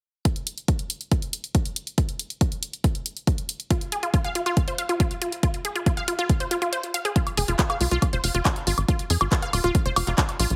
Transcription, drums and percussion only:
0.25 kick, closed hi-hat
0.36 closed hi-hat
0.47 closed hi-hat
0.58 closed hi-hat
0.68 kick, closed hi-hat
0.79 closed hi-hat
0.90 closed hi-hat
1.01 closed hi-hat
1.12 kick, closed hi-hat
1.22 closed hi-hat
1.33 closed hi-hat
1.44 closed hi-hat
1.55 kick, closed hi-hat
1.65 closed hi-hat
1.76 closed hi-hat
1.87 closed hi-hat
1.98 kick, closed hi-hat
2.09 closed hi-hat
2.19 closed hi-hat
2.30 closed hi-hat
2.41 kick, closed hi-hat
2.52 closed hi-hat
2.63 closed hi-hat
2.73 closed hi-hat
2.84 kick, closed hi-hat
2.95 closed hi-hat
3.06 closed hi-hat
3.17 closed hi-hat
3.27 kick, closed hi-hat
3.38 closed hi-hat
3.49 closed hi-hat
3.60 closed hi-hat
3.71 kick, closed hi-hat
3.81 closed hi-hat
3.92 closed hi-hat
4.03 closed hi-hat
4.14 kick, closed hi-hat
4.24 closed hi-hat
4.35 closed hi-hat
4.46 closed hi-hat
4.57 kick, closed hi-hat
4.68 closed hi-hat
4.78 closed hi-hat
4.89 closed hi-hat
5.00 kick, closed hi-hat
5.11 closed hi-hat
5.22 closed hi-hat
5.32 closed hi-hat
5.43 kick, closed hi-hat
5.54 closed hi-hat
5.65 closed hi-hat
5.76 closed hi-hat
5.86 kick, closed hi-hat
5.97 closed hi-hat
6.08 closed hi-hat
6.19 closed hi-hat
6.29 kick, closed hi-hat
6.40 closed hi-hat
6.51 closed hi-hat
6.62 closed hi-hat
6.73 closed hi-hat
6.83 closed hi-hat
6.94 closed hi-hat
7.05 closed hi-hat
7.16 kick, closed hi-hat
7.27 closed hi-hat, high woodblock
7.37 open hi-hat
7.48 closed hi-hat
7.59 kick, clap, closed hi-hat
7.70 closed hi-hat, high woodblock
7.81 open hi-hat
7.91 closed hi-hat
8.02 kick, closed hi-hat, high woodblock
8.13 closed hi-hat
8.24 open hi-hat
8.35 closed hi-hat
8.45 kick, clap, closed hi-hat, high woodblock
8.56 closed hi-hat
8.67 open hi-hat
8.78 closed hi-hat, high woodblock
8.88 kick, closed hi-hat
8.99 closed hi-hat
9.10 open hi-hat
9.21 closed hi-hat, high woodblock
9.32 kick, clap, closed hi-hat
9.42 closed hi-hat
9.53 open hi-hat, high woodblock
9.64 closed hi-hat
9.75 kick, closed hi-hat
9.86 closed hi-hat
9.96 open hi-hat, high woodblock
10.07 clap, closed hi-hat
10.18 kick, clap, closed hi-hat
10.29 closed hi-hat, high woodblock
10.40 open hi-hat
10.50 closed hi-hat

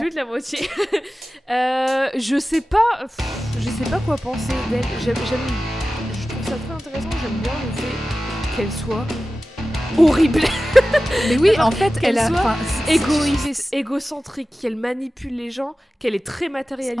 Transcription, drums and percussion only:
0.56 closed hi-hat
1.22 closed hi-hat
1.88 closed hi-hat
2.54 closed hi-hat
3.20 kick, ride
3.53 ride
3.85 snare, ride
4.18 ride
4.50 kick, ride
4.83 kick, ride
5.16 snare, ride
5.49 kick, ride
5.80 kick, ride
6.14 ride
6.47 snare, ride
6.79 ride
7.12 kick, ride
7.45 kick, ride
7.78 snare, ride
8.11 kick, ride
8.29 snare
8.44 kick, ride
8.77 ride
9.10 snare, ride
9.42 ride
9.75 kick, ride
9.93 snare
10.08 kick, ride
10.42 snare, ride
10.73 kick, ride
10.91 snare
11.06 kick, ride
11.38 ride
11.71 snare, ride
12.04 ride
12.37 kick, ride
12.69 kick, ride
13.01 snare, ride
13.34 kick, ride

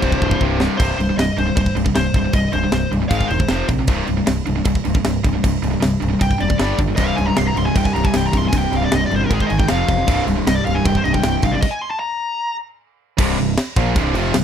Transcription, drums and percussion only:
0.02 kick, crash
0.12 kick
0.22 kick
0.31 kick
0.41 kick
0.60 snare
0.80 kick, crash
1.00 crash
1.19 snare, crash
1.38 crash
1.57 kick, crash
1.66 kick
1.76 crash
1.86 kick
1.95 snare, crash
2.14 kick, crash
2.33 kick, crash
2.53 crash
2.72 snare, crash
2.92 crash
3.11 kick, crash
3.21 kick
3.30 crash
3.40 kick
3.48 snare, crash
3.68 kick, crash
3.87 kick, crash
4.07 crash
4.27 snare, crash
4.47 crash
4.65 kick, crash
4.75 kick
4.85 crash
4.95 kick
5.05 snare, crash
5.24 kick, crash
5.44 kick, crash
5.63 crash
5.82 snare, crash
6.02 crash
6.21 kick, crash
6.31 kick
6.40 crash
6.50 kick
6.59 snare, crash
6.78 kick, crash
6.97 kick, crash
7.18 crash
7.37 snare, crash
7.57 crash
7.76 kick, crash
7.85 kick
7.96 crash
8.05 kick
8.14 snare, crash
8.33 kick, crash
8.53 kick, crash
8.73 crash
8.92 snare, crash
9.11 crash
9.31 kick, crash
9.40 kick
9.50 crash
9.59 kick
9.68 snare, crash
9.88 kick, crash
10.08 kick, crash
10.28 crash
10.47 snare, crash
10.67 crash
10.85 kick, crash
10.95 kick
11.05 crash
11.14 kick
11.23 snare, crash
11.42 kick, crash
11.62 kick, crash
13.18 kick, crash
13.38 crash
13.57 snare, crash
13.76 kick, crash
13.96 kick, crash
14.15 crash
14.34 snare, crash

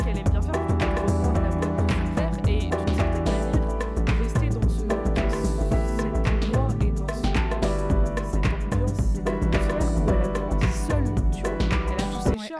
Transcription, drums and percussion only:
0.14 low bongo, shaker
0.26 kick, low conga, shaker
0.42 high bongo, shaker
0.54 cross-stick, shaker
0.69 low bongo, shaker
0.81 kick, clap, high bongo, shaker
0.97 cross-stick, shaker
1.08 open hi-hat, high bongo, low bongo, shaker
1.24 shaker
1.35 kick, low conga, shaker
1.51 shaker
1.62 cross-stick, shaker
1.78 shaker
1.90 kick, clap, high bongo, low conga, shaker
2.06 shaker
2.17 kick, cross-stick, low bongo, shaker
2.32 low bongo, shaker
2.44 kick, low conga, shaker
2.60 high bongo, shaker
2.72 cross-stick, shaker
2.87 snare, low bongo, shaker
2.99 kick, clap, high bongo, shaker
3.15 shaker
3.26 snare, open hi-hat, high bongo, low bongo, shaker
3.42 shaker
3.53 kick, low conga, shaker
3.69 shaker
3.81 cross-stick, shaker
3.97 shaker
4.08 kick, clap, high bongo, low conga, shaker
4.24 shaker
4.35 kick, cross-stick, low bongo, shaker
4.51 low bongo, shaker
4.62 kick, low conga, shaker
4.78 high bongo, shaker
4.90 cross-stick, shaker
5.05 low bongo, shaker
5.17 kick, clap, high bongo, shaker
5.33 cross-stick, shaker
5.44 open hi-hat, high bongo, low bongo, shaker
5.60 shaker
5.71 kick, low conga, shaker
5.88 shaker
5.99 cross-stick, shaker
6.15 shaker
6.26 kick, clap, high bongo, low conga, shaker
6.42 snare, shaker
6.53 kick, cross-stick, low bongo, shaker
6.69 low bongo, shaker
6.81 kick, low conga, shaker
6.96 high bongo, shaker
7.08 cross-stick, shaker
7.23 snare, low bongo, shaker
7.35 kick, clap, high bongo, shaker
7.51 cross-stick, shaker
7.62 snare, open hi-hat, high bongo, low bongo, shaker
7.79 shaker
7.89 kick, low conga, shaker
8.06 shaker
8.17 cross-stick, shaker
8.33 shaker
8.44 kick, clap, high bongo, low conga, shaker
8.60 shaker
8.72 kick, cross-stick, low bongo, shaker
8.87 low bongo, shaker
8.99 kick, low conga, shaker
9.15 high bongo, shaker
9.26 cross-stick, shaker
9.42 low bongo, shaker
9.53 kick, clap, high bongo, shaker
9.70 cross-stick, shaker
9.80 open hi-hat, high bongo, low bongo, shaker
9.97 shaker
10.08 kick, low conga, shaker
10.24 shaker
10.35 cross-stick, shaker
10.51 shaker
10.62 kick, clap, high bongo, low conga, shaker
10.78 shaker
10.90 kick, cross-stick, low bongo, shaker
11.05 low bongo, shaker
11.17 kick, low conga, shaker
11.33 high bongo, shaker
11.45 cross-stick, shaker
11.60 snare, low bongo, shaker
11.72 kick, clap, high bongo, shaker
11.88 shaker
11.98 snare, open hi-hat, high bongo, low bongo, shaker
12.15 shaker
12.26 kick, low conga, shaker

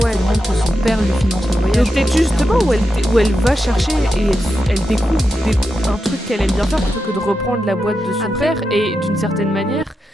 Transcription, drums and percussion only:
0.01 kick, closed hi-hat, ride
0.13 closed hi-hat
0.35 kick, closed hi-hat
0.45 closed hi-hat, ride
0.66 closed hi-hat
0.88 snare, closed hi-hat, ride
0.99 snare
1.21 kick
1.31 closed hi-hat, ride
1.52 closed hi-hat
1.74 kick, closed hi-hat, ride
1.86 closed hi-hat
2.07 closed hi-hat
2.17 closed hi-hat, ride
2.39 closed hi-hat
2.60 snare, closed hi-hat, ride
3.04 closed hi-hat, ride
3.25 closed hi-hat
3.47 kick, closed hi-hat, ride
3.58 closed hi-hat
3.80 kick, closed hi-hat
3.90 closed hi-hat, ride
4.12 closed hi-hat
4.33 snare, closed hi-hat, ride
4.45 snare
4.66 kick
4.76 closed hi-hat, ride
4.98 closed hi-hat
5.19 kick, closed hi-hat, ride
5.31 closed hi-hat
5.53 kick, closed hi-hat
5.63 closed hi-hat, ride
5.84 closed hi-hat
6.06 snare, closed hi-hat, ride
6.49 snare, closed hi-hat, ride
6.63 snare
6.70 closed hi-hat
6.78 snare
7.04 closed hi-hat
7.25 closed hi-hat
7.35 closed hi-hat
7.57 closed hi-hat
7.78 closed hi-hat
8.21 closed hi-hat
8.43 closed hi-hat
8.65 closed hi-hat
8.76 closed hi-hat
8.98 closed hi-hat
9.08 closed hi-hat
9.29 closed hi-hat
9.51 closed hi-hat

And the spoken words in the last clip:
justement, que son père lui finance le Mais voyage. peut-être justement où elle, où elle va chercher et elle, elle découvre des, un truc qu'elle aime bien faire plutôt que de reprendre la boîte de son Après- père et d'une certaine manière